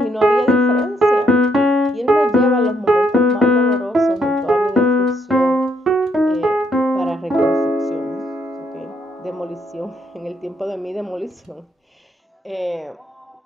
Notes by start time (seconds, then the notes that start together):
0.21 G#4
0.48 B3
1.01 G#4
1.28 B3
1.54 C#4
2.08 G#4
2.34 B3
2.87 G#4
3.14 B3
3.41 B3
3.95 E4
4.22 C#4
4.48 G#4
4.76 B3
5.30 C4
5.86 F#4
6.14 D#4
6.43 G#4
6.72 C4
7.30 C#4 E4
7.38 G#4 C#5